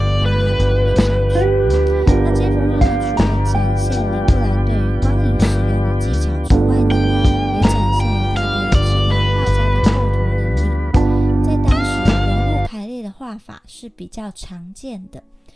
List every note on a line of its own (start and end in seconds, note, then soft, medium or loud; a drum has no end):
0.00 0.55 G1 medium
0.00 2.03 F3 medium
0.00 2.03 A3 soft
0.00 2.02 B3 soft
0.00 2.02 B3 medium
0.00 2.03 D4 soft
0.00 2.03 D4 medium
0.00 2.03 F4 soft
0.00 2.03 G4 medium
0.00 0.23 D5 medium
0.25 2.42 B4 medium
0.59 0.93 G1 medium
0.59 closed hi-hat soft
0.96 1.70 G1 medium
0.96 snare medium
0.96 closed hi-hat medium
1.35 2.06 G4 medium
1.70 2.04 D2 medium
1.70 snare soft
1.70 closed hi-hat soft
2.06 3.14 G1 medium
2.06 6.47 F3 medium
2.06 6.46 B3 medium
2.06 6.47 B3 medium
2.06 6.47 D4 soft
2.06 6.48 D4 medium
2.06 6.48 F4 soft
2.06 6.48 G4 medium
2.06 2.79 A#4 medium
2.06 kick medium
2.06 closed hi-hat medium
2.81 3.17 F5 medium
2.81 kick medium
2.81 snare soft
2.81 closed hi-hat medium
3.17 4.25 G1 medium
3.17 3.54 A#5 medium
3.17 snare medium
3.17 closed hi-hat medium
3.55 5.73 G5 medium
3.92 closed hi-hat medium
4.28 4.99 G1 medium
4.28 kick loud
4.28 closed hi-hat medium
5.02 5.37 G1 medium
5.02 closed hi-hat soft
5.39 6.13 G1 medium
5.39 snare medium
5.39 closed hi-hat medium
6.13 6.48 D2 medium
6.13 closed hi-hat soft
6.50 7.57 G1 medium
6.50 10.91 F3 medium
6.50 10.91 G3 medium
6.50 10.92 A3 medium
6.50 10.90 B3 medium
6.50 10.91 B3 medium
6.50 10.91 D4 medium
6.50 10.91 F4 medium
6.50 kick medium
6.50 closed hi-hat medium
6.91 7.62 G5 medium
7.25 kick medium
7.25 closed hi-hat soft
7.61 8.68 G1 medium
7.61 7.99 A#5 medium
7.61 snare medium
7.61 closed hi-hat medium
8.01 8.36 G5 medium
8.36 8.72 F5 medium
8.36 closed hi-hat soft
8.72 9.42 G1 medium
8.72 9.10 D5 medium
8.72 kick medium
8.72 closed hi-hat medium
9.11 11.28 B4 medium
9.46 9.81 G1 medium
9.46 closed hi-hat medium
9.83 10.56 G1 medium
9.83 snare medium
9.83 closed hi-hat medium
10.56 10.91 D2 medium
10.56 closed hi-hat soft
10.93 12.02 G1 medium
10.93 12.67 F3 medium
10.93 12.67 G3 medium
10.93 12.67 B3 medium
10.93 12.67 D4 medium
10.93 12.67 F4 soft
10.93 12.67 A5 medium
10.93 kick medium
10.93 closed hi-hat medium
11.68 kick medium
11.68 closed hi-hat soft
11.72 12.67 F5 medium
12.05 12.67 G1 medium
12.05 snare medium
12.05 closed hi-hat medium